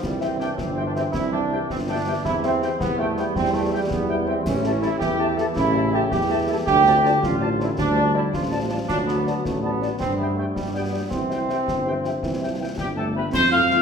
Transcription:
0.03 tuba C2, euphonium E3, trombone section G3, concert bass drum, snare, crash
0.20 trombone section C4, french horn section G4 C5 E5, trumpet section G5, snare
0.39 trombone section D4, french horn section G4 C5 E5, trumpet section G5, snare
0.58 tuba G1, trombone section C4, concert bass drum, snare
0.76 french horn section G4 C5 E5, trumpet section G5
0.87 trombone section D4
0.96 trombone section C4, french horn section G4 C5 E5, trumpet section G5, snare
1.13 tuba C2, trombone section E4, concert bass drum, snare
1.32 trombone section D4, french horn section G4 C5 E5, trumpet section G5
1.51 french horn section G4 C5 E5, trumpet section G5
1.69 tuba G1, trombone section C4, concert bass drum, snare
1.88 trombone section D4, french horn section G4 C5 E5, trumpet section G5
2.06 french horn section G4 C5 E5, trumpet section G5
2.24 tuba E2, euphonium C3, trombone section E4, concert bass drum, snare
2.43 trombone section C4, french horn section G4 C5 E5, trumpet section G5, snare
2.61 french horn section G4 C5 E5, trumpet section G5, snare
2.80 tuba E2, euphonium G3, trombone section B3, concert bass drum, snare
2.98 trombone section A3, french horn section G4 C5 E5, trumpet section G5
3.16 trombone section B3, french horn section G4 C5 E5, trumpet section G5, snare
3.35 tuba E2, trombone section C4, concert bass drum, snare
3.53 trombone section A3, french horn section G4 C5 E5, trumpet section G5
3.71 trombone section G3, french horn section G4 C5 E5, trumpet section G5
3.89 tuba E2, trombone section B3, concert bass drum, snare
4.09 french horn section G4 C5 E5, trumpet section G5
4.27 trombone section C4, french horn section G4 C5 E5, trumpet section G5
4.43 tuba A1, euphonium E3, trombone section C#4, concert bass drum, snare, crash
4.64 french horn section G4 A4 E5, trumpet section A5, snare
4.82 trombone section E4, french horn section G4 A4 E5, trumpet section A5, snare
4.99 tuba E2, euphonium E3, trombone section G4, concert bass drum, snare
5.20 french horn section G4 A4 E5, trumpet section A5
5.36 french horn section G4 A4 E5, trombone section A4, trumpet section A5, snare
5.55 tuba A1, euphonium C#3, trombone section E4, concert bass drum, snare
5.75 french horn section G4 A4 E5, trumpet section A5
5.92 french horn section G4 A4 E5, trombone section G4, trumpet section A5
6.11 tuba E2, euphonium E3, trombone section G4, concert bass drum, snare
6.29 french horn section G4 A4 E5, trumpet section A5
6.48 trombone section E4, french horn section G4 A4 E5, trumpet section A5
6.66 tuba D2, euphonium D3, trombone section G4, concert bass drum, snare
6.86 euphonium C3, french horn section F4 C5 D5, trumpet section A5, snare
7.04 euphonium D3, french horn section F4 C5 D5, trumpet section A5, snare
7.23 tuba A1, trombone section F4, concert bass drum, snare
7.41 french horn section F4 C5 D5, trumpet section A5
7.59 trombone section E4, french horn section F4 C5 D5, trumpet section A5, snare
7.78 tuba D2, euphonium G3, trombone section D4, concert bass drum, snare
7.96 french horn section F4 C5 D5, trumpet section A5
8.14 trombone section E4, french horn section F4 C5 D5, trumpet section A5
8.34 tuba A1, euphonium F3, trombone section F4, concert bass drum, snare
8.51 french horn section F4 C5 D5, trumpet section A5
8.69 french horn section F4 C5 D5, trumpet section A5
8.89 tuba D2, euphonium F#3, trombone section D4, concert bass drum, snare, crash
9.06 trombone section B3, french horn section F#4 C5 D5, trumpet section A5, snare
9.25 french horn section F#4 C5 D5, trumpet section A5, snare
9.45 tuba A1, trombone section A3, concert bass drum, snare
9.62 trombone section B3, french horn section F#4 C5 D5, trumpet section A5
9.82 french horn section F#4 C5 D5, trumpet section A5, snare
9.99 tuba G2, euphonium G3, trombone section C4, concert bass drum, snare
10.17 trombone section B3, french horn section G4 C5 E5, trumpet section G5
10.36 trombone section A3, french horn section G4 C5 E5, trumpet section G5
10.55 tuba G2, trombone section G3, concert bass drum, snare
10.73 trombone section B3, french horn section G4 D5, trumpet section G5
10.92 french horn section G4 D5, trumpet section G5
11.10 tuba C2, euphonium E3, trombone section C4, concert bass drum, snare
11.30 french horn section G4 C5 E5, trumpet section G5, snare
11.49 french horn section G4 C5 E5, trumpet section G5, snare
11.66 tuba G1, euphonium C3, concert bass drum, snare
11.85 euphonium E3, french horn section G4 C5 E5, trumpet section G5
12.04 euphonium F3, french horn section G4 C5 E5, trumpet section G5, snare
12.22 tuba C2, euphonium E3, concert bass drum, snare
12.40 french horn section G4 C5 E5, trumpet section G5
12.50 euphonium F3
12.59 euphonium E3, french horn section G4 C5 E5, trumpet section G5
12.78 tuba G1, euphonium G3, trumpet section G4, piccolo G5, concert bass drum, snare
12.96 euphonium A3, french horn section G4 C5 E5, trumpet section A4 G5, piccolo A5
13.14 euphonium B3, french horn section G4 C5 E5, trumpet section B4 G5, piccolo B5
13.32 tuba F2, euphonium C4, trumpet section C5, piccolo C6, concert bass drum, snare, crash
13.51 french horn section A3 C4 F4, euphonium F4, trumpet section F5, piccolo F6
13.70 french horn section A3 C4 F4, snare

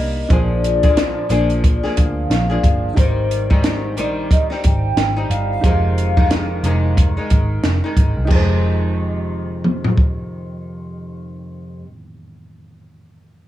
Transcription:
Already playing: picked electric bass C2, reed electric piano D3 F4 G4 A#4, nylon-string guitar G3 A#3 D4, soft synth lead D#5
0.29 picked electric bass A#1, nylon-string guitar F3 A#3 D4 G#4, reed electric piano D4 F4 G#4, soft synth lead D5, kick, closed hi-hat
0.33 reed electric piano C5
0.64 closed hi-hat
0.83 nylon-string guitar A#2 D3 F3 A#3 D4 G#4, kick, closed hi-hat
0.97 snare, closed hi-hat
1.29 picked electric bass A#1, nylon-string guitar F3 A#3 D4 G#4, closed hi-hat
1.50 closed hi-hat
1.64 kick, closed hi-hat
1.83 nylon-string guitar F3 A#3 D4 G#4, snare
1.97 picked electric bass D2, soft synth lead F5, kick, closed hi-hat
2.30 picked electric bass A#1, snare, closed hi-hat
2.50 nylon-string guitar F3 A#3 D4 G#4
2.63 picked electric bass G1, kick, closed hi-hat
2.94 picked electric bass G#1, nylon-string guitar D#3 G3 C4, reed electric piano D#4 G4 A#4, kick, closed hi-hat
2.98 nylon-string guitar D#4, soft synth lead C5, reed electric piano C5
3.31 closed hi-hat
3.50 nylon-string guitar G#2 D#3 G3 C4 D#4, kick
3.64 snare, closed hi-hat
3.97 picked electric bass A#1, nylon-string guitar D#3 G3 C4 D#4, soft synth lead D5, closed hi-hat
4.31 soft synth lead D#5, kick, closed hi-hat
4.50 nylon-string guitar G3 C4 D#4, snare
4.64 picked electric bass G#1, soft synth lead G5, kick, closed hi-hat
4.97 picked electric bass G#1, snare, closed hi-hat
5.16 nylon-string guitar G3 C4 D#4
5.30 picked electric bass G1, soft synth lead F5, closed hi-hat
5.61 picked electric bass F1, nylon-string guitar C3 D#3, reed electric piano D#4 G4 G#4, kick, closed hi-hat
5.65 nylon-string guitar G#3 D#4, reed electric piano C5
5.98 closed hi-hat
6.17 nylon-string guitar F2 C3 D#3 G#3 D#4, kick
6.31 snare, closed hi-hat
6.63 picked electric bass F1, nylon-string guitar C3 D#3 G#3 D#4, closed hi-hat
6.97 kick, closed hi-hat
7.17 nylon-string guitar D#3 G#3 D#4
7.30 picked electric bass G#1, kick, closed hi-hat
7.64 picked electric bass F1, snare, closed hi-hat
7.84 nylon-string guitar D#3 G#3 D#4
7.97 picked electric bass G#1, kick, closed hi-hat
8.17 picked electric bass C2
8.25 nylon-string guitar F2, reed electric piano D#4 G4
8.30 picked electric bass F1, nylon-string guitar C3 D#3, reed electric piano G#4, kick, crash
8.35 nylon-string guitar G#3, reed electric piano C5
8.40 nylon-string guitar D#4
9.64 mid tom
9.84 floor tom
9.97 kick

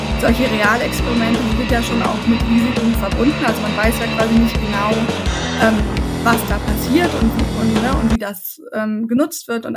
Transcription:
Already playing: picked electric bass D2
0.10 kick, crash
0.28 picked electric bass D2, kick, crash
0.46 crash
0.64 picked electric bass A1, snare, crash
0.81 picked electric bass B1, crash
0.98 picked electric bass B1, kick, crash
1.16 picked electric bass B1, crash
1.34 picked electric bass B1, snare, crash
1.52 kick, crash
1.69 picked electric bass B1, kick, crash
1.87 picked electric bass B1, crash
2.04 picked electric bass B1, snare, crash
2.22 picked electric bass E1, crash
2.40 picked electric bass E1, kick, crash
2.58 picked electric bass E1, crash
2.76 picked electric bass D2, snare, crash
2.94 kick, crash
3.11 picked electric bass D2, kick, crash
3.30 crash
3.47 picked electric bass E2, snare, crash
3.66 crash
3.83 picked electric bass D2, kick, crash
4.02 picked electric bass D2, crash
4.19 picked electric bass D2, snare, crash
4.36 kick, crash
4.55 picked electric bass D2, kick, crash
4.73 picked electric bass D2, crash
4.91 picked electric bass D2, snare
5.08 picked electric bass F#2, snare
5.26 picked electric bass E1, kick, crash
5.43 picked electric bass E2
5.61 picked electric bass E1, snare, open hi-hat
5.79 picked electric bass E1, kick
5.97 picked electric bass E1, kick, open hi-hat
6.32 picked electric bass B1, snare, open hi-hat
6.50 picked electric bass E1, kick
6.68 picked electric bass E1, kick, open hi-hat
6.87 picked electric bass E2
7.03 picked electric bass E1, snare, open hi-hat
7.21 picked electric bass E1, kick
7.39 picked electric bass E1, kick, open hi-hat
7.74 picked electric bass B1, snare, open hi-hat
7.93 picked electric bass D2, kick
8.10 picked electric bass D2, kick, crash

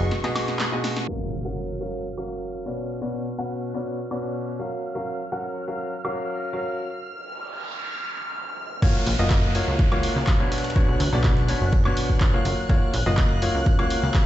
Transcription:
Already playing: grand piano B2 B3 F#4 G#4 D#5, string machine C#6
0.00 analog synth bass F#1
0.11 snare, ride
0.24 grand piano B2 B3 F#4 G#4 D#5, snare, ride
0.36 snare, open hi-hat, high woodblock
0.48 snare, ride
0.59 snare, clap, open hi-hat
0.72 grand piano B2 B3 F#4 G#4 D#5
0.84 snare, open hi-hat, ride
0.97 snare, open hi-hat
1.08 grand piano F#3 C#4 F#4 A#4 F5, string machine F6, impact
1.45 grand piano F#3 C#4 F#4 A#4 F#5
1.81 grand piano F#3 C#4 F#4 A#4 F5
2.18 grand piano F#3 C#4 F#4 A#4 F5, high woodblock
2.66 grand piano B2 C#4 F#4 B4 D5
3.02 grand piano B2 C#4 F#4 B4 D5
3.38 grand piano B2 C#4 F#4 B4 F#5
3.74 grand piano B2 C#4 F#4 B4 D5
4.11 grand piano B2 C#4 F#4 B4 D5, high woodblock
4.59 grand piano F#3 C#4 F#4 A#4 F5
4.95 grand piano F#3 C#4 F#4 A#4 F5
5.32 grand piano F#3 C#4 F#4 A#4 F#5
5.68 grand piano F#3 C#4 F#4 A#4 F5
6.05 grand piano F#3 C#4 F#4 A#4 F5, high woodblock
6.53 grand piano F#3 C#4 F#4 A#4 F5
6.89 noise sweep
8.82 analog synth bass F#1, grand piano A#3 F4 F#4 C#5, string machine F#6, kick, ride, crash, downlifter
9.07 analog synth bass A#1, open hi-hat, ride
9.19 analog synth bass F#1, grand piano A#3 F4 F#4 D#5
9.30 kick, snare, clap, ride
9.55 grand piano A#3 F4 F#4 C#5, open hi-hat, ride
9.68 analog synth bass C#2
9.79 kick, ride
9.92 grand piano A#3 F4 F#4 C#5, ride, high woodblock
10.03 open hi-hat, ride
10.16 analog synth bass C#2
10.27 kick, snare, clap, open hi-hat
10.40 grand piano B2 B3 D4 F#4 C#5
10.52 snare, open hi-hat, ride
10.58 snare, ride
10.64 snare, ride
10.70 snare, ride
10.76 grand piano B2 B3 D4 F#4 C#5, kick, ride
10.89 analog synth bass B1
11.00 analog synth bass D2, open hi-hat, ride
11.13 analog synth bass B1, grand piano B2 B3 D4 F#4 D5
11.24 kick, snare, clap, ride
11.37 snare
11.48 grand piano B2 B3 D4 F#4 C#5, open hi-hat, ride
11.61 analog synth bass F#1
11.73 kick, ride
11.85 grand piano B2 B3 D4 F#4 C#5, clap, high woodblock
11.97 open hi-hat, ride
12.10 kick
12.21 kick, snare, clap, ride
12.34 grand piano A#3 F4 F#4 C#5
12.45 analog synth bass F#1, snare, open hi-hat, ride
12.69 analog synth bass F#1, grand piano A#3 F4 F#4 C#5, kick, ride
12.94 analog synth bass A#1, open hi-hat, ride
13.06 analog synth bass F#1, grand piano A#3 F4 F#4 D#5
13.17 kick, snare, clap, ride
13.42 grand piano A#3 F4 F#4 C#5, open hi-hat, ride
13.55 analog synth bass C#2
13.66 kick, ride
13.79 grand piano A#3 F4 F#4 C#5, ride, high woodblock
13.90 open hi-hat, ride
14.03 analog synth bass C#2
14.14 kick, snare, clap, open hi-hat

